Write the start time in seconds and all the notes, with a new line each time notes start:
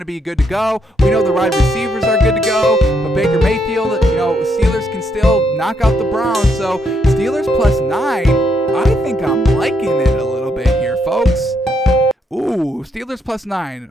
0.39 kick
0.99 C3 E4 G4 C5, kick
1.42 E4
1.52 G4
1.60 C3, kick
2.03 E5
2.21 C3 E4, kick
2.43 G4
2.63 C5
2.81 D3, kick
3.24 E3 A#4
3.41 F3 A4, kick
3.85 C4
4.01 F3 A#4, kick
4.62 F3 A4, kick
5.23 F3 C5, kick
5.84 C3 E4 G4, kick
6.25 E4
6.35 G4
6.44 C3, kick
6.86 E4
7.04 C3 G4, kick
7.47 C5
7.65 C3, kick
8.25 C3 E4 G4 C5, kick
8.68 G4
8.85 C3, kick
9.27 E4
9.46 C3 G4, kick
9.87 C5
10.06 C3, kick
10.65 F3 C5 F5, kick
11.26 F3, kick
11.67 G5
11.86 F3 C5, kick